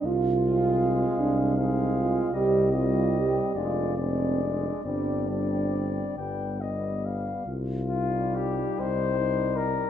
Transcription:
<<
  \new Staff \with { instrumentName = "Flugelhorn" } { \time 6/8 \key c \minor \tempo 4. = 48 r8 f''4. f''4 | ees''8 ees''4 d''8 d''4 | d''8 d''4 g''8 ees''8 f''8 | r8 f'8 g'8 c''4 bes'8 | }
  \new Staff \with { instrumentName = "French horn section" } { \time 6/8 \key c \minor f'4. d'8 ees'8 f'8 | g'8 f'8 g'8 f'8 c'8 d'8 | d'4. r4. | r8 ees'4. ees'4 | }
  \new Staff \with { instrumentName = "Euphonium" } { \time 6/8 \key c \minor r8 c'4. c'4 | c'8 c'4 d'8 d'4 | c'8 c'4 b8 b4 | f'4. ees'4. | }
  \new Staff \with { instrumentName = "Trombone" } { \clef bass \time 6/8 \key c \minor r8 aes4. aes4 | g8 g4 aes8 aes4 | g8 g4 g8 g4 | r8 g4. g4 | }
  \new Staff \with { instrumentName = "Tuba" } { \clef bass \time 6/8 \key c \minor c,4. c,4. | c,4. f,,4. | g,,4. g,,4. | c,4. c,4. | }
>>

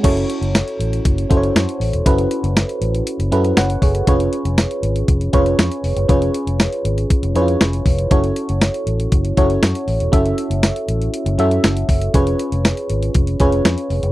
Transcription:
<<
  \new Staff \with { instrumentName = "FM electric piano" } { \time 4/4 \key fis \minor \tempo 4 = 119 << { r1 | r2. <cis'' fis''>8 <gis' cis''>8~ | <gis' cis''>8 r2. r8 | r1 |
r1 | r1 | r1 | } \\ { <cis' e' fis' a' cis''>2 r8 <cis' e' fis' a' bis' cis''>4. | <cis' e' fis' a' b'>2 r8 <cis' e' fis' a' b'>4. | <cis' eis' gis' b' cis''>2 r8 <cis' eis' gis' b' cis''>4. | <cis' eis' gis' b' cis''>2 r8 <cis' e' eis' gis' b' cis''>4. |
<cis' e' fis' a' cis''>2 r8 <cis' e' fis' a' cis''>4. | <cis' e' fis' a' e''>2 r8 <cis' e' fis' a' e''>4. | <cis' eis' gis' b' cis''>2 r8 <cis' eis' gis' b' cis''>4. | } >> }
  \new Staff \with { instrumentName = "Fingered electric bass" } { \clef bass \time 4/4 \key fis \minor fis,,8 r16 fis,,8 r16 a,,8 fis,,8 fis,,8 fis,16 r16 a,,16 e,,16 | fis,,8 r16 fis,,8 r16 a,,8 r16 fis,,16 fis,8 fis,,8 fis,,8 | eis,,8 r16 eis,,8 r16 gis,,8 eis,,8 eis,,8 eis,16 r16 eis,,16 fis,,16 | eis,,8 r16 eis,,8 r16 gis,,8 r16 eis,,16 eis,8 eis,,8 eis,,8 |
fis,,8 r16 fis,,8 r16 a,,8 fis,,8 fis,,8 fis,16 r16 a,,16 e,,16 | fis,,8 r16 fis,,8 r16 a,,8 r16 fis,,16 fis,8 fis,,8 fis,,8 | eis,,8 r16 eis,,8 r16 gis,,8 eis,,8 eis,,8 eis,16 r16 eis,,16 eis,,16 | }
  \new DrumStaff \with { instrumentName = "Drums" } \drummode { \time 4/4 <cymc hh bd>16 hh16 hh16 hh16 <hh sn tamb>16 hh16 hh16 hh16 <hh bd>16 hh16 <hh bd>16 hh16 <hh sn tamb>16 hh16 hho16 hh16 | <hh bd>16 hh16 hh16 hh16 <hh sn tamb>16 hh16 hh16 hh16 hh16 hh16 hh16 hh16 <hh sn tamb>16 hh16 <hho bd>16 hh16 | <hh bd>16 hh16 hh16 hh16 <hh sn tamb>16 hh16 hh16 hh16 <hh bd>16 hh16 <hh bd>16 hh16 <hh sn tamb>16 hh16 hho16 hh16 | <hh bd>16 hh16 hh16 hh16 <hh sn tamb>16 hh16 hh16 hh16 <hh bd>16 hh16 hh16 hh16 <hh sn tamb>16 hh16 <hho bd>16 hh16 |
<hh bd>16 hh16 hh16 hh16 <hh sn tamb>16 hh16 hh16 hh16 <hh bd>16 hh16 <hh bd>16 hh16 <hh sn tamb>16 hh16 hho16 hh16 | <hh bd>16 hh16 hh16 hh16 <hh sn tamb>16 hh16 hh16 hh16 hh16 hh16 hh16 hh16 <hh sn tamb>16 hh16 <hho bd>16 hh16 | <hh bd>16 hh16 hh16 hh16 <hh sn tamb>16 hh16 hh16 hh16 <hh bd>16 hh16 <hh bd>16 hh16 <hh sn tamb>16 hh16 hho16 hh16 | }
>>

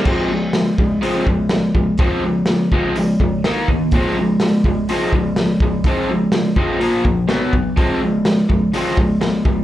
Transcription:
<<
  \new Staff \with { instrumentName = "Overdriven electric guitar" } { \clef bass \time 4/4 \key f \minor \tempo 4 = 124 <f aes c'>8 <f aes>8 <f aes>8 <f aes>8 <f aes c'>8 <f aes>8 <f aes>8 <f aes>8 | <f aes c'>8 <f aes>8 <f aes>8 <f aes c'>8 <f aes>8 <f aes>8 <ees bes ees'>8 <ees bes>8 | <f aes c'>8 <f aes>8 <f aes>8 <f aes>8 <f aes c'>8 <f aes>8 <f aes>8 <f aes>8 | <f aes c'>8 <f aes>8 <f aes>8 <f aes c'>8 <bes, f bes>8 <bes, f>8 <b, fis b>8 <b, fis>8 |
<f aes c'>8 <f aes>8 <f aes>8 <f aes>8 <f aes c'>8 <f aes>8 <f aes>8 <f aes>8 | }
  \new DrumStaff \with { instrumentName = "Drums" } \drummode { \time 4/4 <cymc bd>4 <hho sn>8 bd8 hho8 bd8 <hho sn>8 bd8 | <hho bd>4 <hho sn>8 bd8 hho8 bd8 <hho sn>8 bd8 | <hho bd>4 <hho sn>8 bd8 hho8 bd8 <hho sn>8 bd8 | <hho bd>4 <hho sn>8 bd8 hho8 bd8 <hho sn>8 bd8 |
<hho bd>4 <hho sn>8 bd8 hho8 bd8 <hho sn>8 bd8 | }
>>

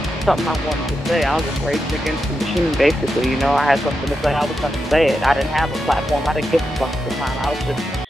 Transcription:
<<
  \new Staff \with { instrumentName = "Lead electric guitar" } { \time 4/4 \key cis \minor \tempo 4 = 178 r1 | r1 | r1 | r8 a'16 g'16 gis'16 a'16 fis'16 dis'16 e'8 r4 dis''8~ |
dis''8 b'8 cis''4 dis''4 r8 fis''8~ | fis''8 dis''8 e''4 fis''4 r8 fis''8 | }
  \new Staff \with { instrumentName = "Distorted electric guitar" } { \clef bass \time 4/4 \key cis \minor dis,8 cis,8 e,8 cis,8 b,8 cis,8 cis,8 dis,8 | cis,8 cis,8 e,8 cis,8 b,8 cis,8 gis,8 cis,8 | dis,8 cis,8 e,8 cis,8 b,4 cis,8 fis,8 | cis,8 cis,8 e,8 cis,8 b,8 cis,8 gis,8 cis,8 |
dis,8 cis,8 e,8 cis,8 b,8 cis,8 cis,8 dis,8 | b,8 b,8 cis8 b,8 a8 b,8 fis8 b,8 | }
  \new Staff \with { instrumentName = "Distorted electric guitar" } { \clef bass \time 4/4 \key cis \minor dis,8 cis,8 e,8 cis,8 b,8 cis,8 cis,8 dis,8 | cis,8 cis,8 e,8 cis,8 b,8 cis,8 gis,8 cis,8 | dis,8 cis,8 e,8 cis,8 b,4 cis,8 fis,8 | cis,8 cis,8 e,8 cis,8 b,8 cis,8 gis,8 cis,8 |
dis,8 cis,8 e,8 cis,8 b,8 cis,8 cis,8 dis,8 | b,8 b,8 cis8 b,8 a8 b,8 fis8 b,8 | }
  \new Staff \with { instrumentName = "Distorted electric guitar" } { \clef bass \time 4/4 \key cis \minor dis,8 cis,8 e,8 cis,8 b,8 cis,8 cis,8 dis,8 | cis,8 cis,8 e,8 cis,8 b,8 cis,8 gis,8 cis,8 | dis,8 cis,8 e,8 cis,8 b,4 cis,8 fis,8 | r1 |
r1 | r1 | }
  \new Staff \with { instrumentName = "Picked electric bass" } { \clef bass \time 4/4 \key cis \minor dis,,8 cis,,8 e,,8 cis,,8 b,,8 cis,,8 cis,,8 dis,,8 | cis,,8 cis,,8 e,,8 cis,,8 b,,8 cis,,8 gis,,8 cis,,8 | dis,,8 cis,,8 e,,8 cis,,8 b,,4 cis,,8 fis,,8 | cis,,8 cis,,8 e,,8 cis,,8 b,,8 cis,,8 gis,,8 cis,,8 |
dis,,8 cis,,8 e,,8 cis,,8 b,,8 cis,,8 cis,,8 dis,,8 | b,,8 b,,8 cis,8 b,,8 a,8 b,,8 fis,8 b,,8 | }
  \new DrumStaff \with { instrumentName = "Drums" } \drummode { \time 4/4 <bd cymr>8 <bd cymr>8 <cymr sn>8 <bd cymr>8 <bd cymr>8 <bd cymr>8 <cymr sn>8 <bd cymr>8 | <cymc bd>8 <bd cymr>8 <cymr sn>8 <bd cymr sn>8 <bd cymr>16 sn16 <bd cymr>8 <cymr sn>8 <bd cymr>8 | <bd cymr>8 <bd cymr>8 <cymr sn>8 <bd cymr>8 <bd cymr>8 cymr8 sn8 tomfh8 | <hho bd>8 <hho bd>8 <hho sn>8 <hho bd sn>8 <hho bd>16 sn16 <hho bd>8 <hho sn>8 <hho bd>8 |
<hho bd>8 <hho bd>8 <hho sn>8 <hho bd>8 <hho bd>8 <hho bd>8 <hho sn>8 <hho bd>8 | <hho bd>8 <hho bd>8 <hho sn>8 <hho bd sn>8 <hho bd>16 sn16 <hho bd>8 <hho sn>8 <hho bd>8 | }
>>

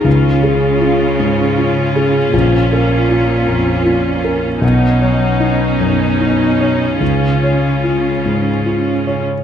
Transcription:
<<
  \new Staff \with { instrumentName = "Grand piano" } { \time 6/8 \key des \mixolydian \tempo 4. = 51 des,8 aes'8 f'8 aes,8 f'8 aes'8 | bes,,8 bes'8 f'8 f,8 f'8 bes'8 | b,,8 cis''8 dis'8 fis,8 dis'8 cis''8 | des,8 des''8 f'8 aes,8 f'8 des''8 | }
  \new Staff \with { instrumentName = "Viola section" } { \time 6/8 \key des \mixolydian << { f'2.~ | f'2. | dis'2. | f'2~ f'8. r16 | } \\ { des'2.~ | des'2. | cis'2.~ | cis'2~ cis'8. r16 | } >> }
  \new Staff \with { instrumentName = "Harp" } { \time 6/8 \key des \mixolydian <des aes'>8 aes8 f'8 aes'8 f'8 des'8 | bes,8 f8 f'8 bes'8 f'8 des'8 | b,8 fis8 dis'8 cis''8 dis'8 cis'8 | des8 aes8 aes'8 des''4 des'8 | }
  \new Staff \with { instrumentName = "Cello section" } { \clef bass \time 6/8 \key des \mixolydian des2. | bes,2. | b,2. | des2~ des8. r16 | }
>>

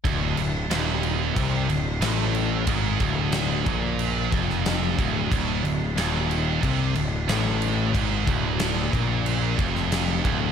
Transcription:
<<
  \new Staff \with { instrumentName = "Distorted electric guitar" } { \clef bass \time 4/4 \key d \minor \tempo 4 = 91 d,8 d,8 ees,4 c8 d,8 a,4 | gis,8 d,4 bes,4 f,4 d,8 | d,8 d,8 ees,4 c8 d,8 a,4 | gis,8 d,4 bes,4 f,4 d,8 | }
  \new Staff \with { instrumentName = "Distorted electric guitar" } { \clef bass \time 4/4 \key d \minor d,8 d,8 ees,4 c8 d,8 a,4 | gis,8 d,4 bes,4 f,4 d,8 | d,8 d,8 ees,4 c8 d,8 a,4 | gis,8 d,4 bes,4 f,4 d,8 | }
  \new Staff \with { instrumentName = "Picked electric bass" } { \clef bass \time 4/4 \key d \minor d,,8 d,,8 ees,,4 c,8 d,,8 a,,4 | gis,,8 d,,4 bes,,4 f,,4 d,,8 | d,,8 d,,8 ees,,4 c,8 d,,8 a,,4 | gis,,8 d,,4 bes,,4 f,,4 d,,8 | }
  \new DrumStaff \with { instrumentName = "Drums" } \drummode { \time 4/4 <cymc bd>8 cymc8 <cymc sn>8 cymc8 <cymc bd>8 cymc8 <cymc sn>8 cymc8 | <cymc bd>8 <cymc bd>8 <cymc sn>8 <cymc bd>8 cymc8 <cymc bd>16 sn16 <cymc sn>8 <cymc bd>8 | <cymc bd>8 cymc8 <cymc sn>8 cymc8 <cymc bd>8 cymc8 <cymc sn>8 cymc8 | <cymc bd>8 <cymc bd>8 <cymc sn>8 <cymc bd>8 cymc8 <cymc bd>16 sn16 <cymc sn>8 <cymc bd>8 | }
>>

